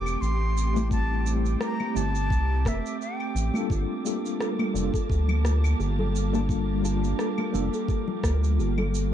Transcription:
Already playing: E1 A3 C4 G4 D6
0.06 claves, shaker
0.21 A1 C6, shaker
0.57 shaker
0.74 G3 A3 C4 E4 G4, high conga, shaker
0.90 G4 A5, kick, shaker
1.25 G3 A3 C4 E4 G4, shaker
1.46 shaker
1.61 A#5, cross-stick, shaker
1.80 high conga, claves
1.94 G1 G3 A3 C4 E4 G4 A5, shaker
2.15 shaker
2.30 C2, kick, shaker
2.65 E1 E5, kick, cross-stick, high conga, shaker
2.86 shaker
3.02 G5, shaker
3.20 claves
3.35 A1, shaker
3.53 G3 A#3 D4 F4 A4, high conga, claves, shaker
3.70 G1 G3 A#3 F4 A5, kick, shaker
4.05 G3 A#3 D4 F4 G4 A4, shaker
4.26 shaker
4.40 A4, cross-stick, shaker
4.59 A#4, high conga, claves
4.74 F1 G3 A#3 D4 F4 A4, low conga, shaker
4.94 A4, kick, shaker
5.10 D2 G4, kick, shaker
5.28 low conga, claves
5.45 F4, cross-stick, high conga, shaker
5.64 claves, shaker
5.79 G1 G4, shaker
5.99 A4, low conga
6.16 shaker
6.32 G3 A#3 D4 F4 A#4 A5, high conga, shaker
6.49 F4, kick, shaker
6.82 G3 A#3 D4 F4 G4 A5, shaker
7.04 shaker
7.19 A4, cross-stick, shaker
7.38 A#4, high conga, claves
7.52 F1 G3 A#3 D4 F4 A4, low conga, shaker
7.74 A4, shaker
7.88 G4, kick, shaker
8.08 low conga
8.23 D2 F4, kick, cross-stick, high conga, shaker
8.44 shaker
8.58 G1 G4, shaker
8.78 A4, low conga, claves
8.95 shaker

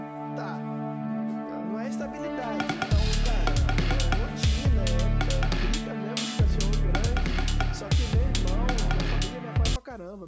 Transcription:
Already playing: D3 A3
2.04 swell
2.60 cross-stick
2.69 cross-stick
2.82 cross-stick
2.91 D1 D3 A3, kick, crash
3.13 closed hi-hat
3.26 closed hi-hat
3.47 cross-stick
3.56 kick, closed hi-hat
3.69 cross-stick
3.78 snare
3.91 cross-stick
4.00 D1, closed hi-hat
4.12 cross-stick
4.43 kick, open hi-hat
4.65 D1, kick
4.87 closed hi-hat
4.99 closed hi-hat
5.21 cross-stick
5.30 closed hi-hat
5.43 cross-stick
5.52 snare
5.74 closed hi-hat
6.17 open hi-hat
6.39 D1 F3, kick
6.61 closed hi-hat
6.73 closed hi-hat
6.95 cross-stick
7.04 kick, closed hi-hat
7.17 cross-stick
7.26 snare
7.38 cross-stick
7.48 D1, closed hi-hat
7.60 cross-stick
7.91 kick, open hi-hat
8.13 D1, kick
8.35 closed hi-hat
8.47 closed hi-hat
8.69 cross-stick
8.78 closed hi-hat
8.91 cross-stick
9.00 snare
9.22 closed hi-hat
9.56 kick
9.65 F1, open hi-hat

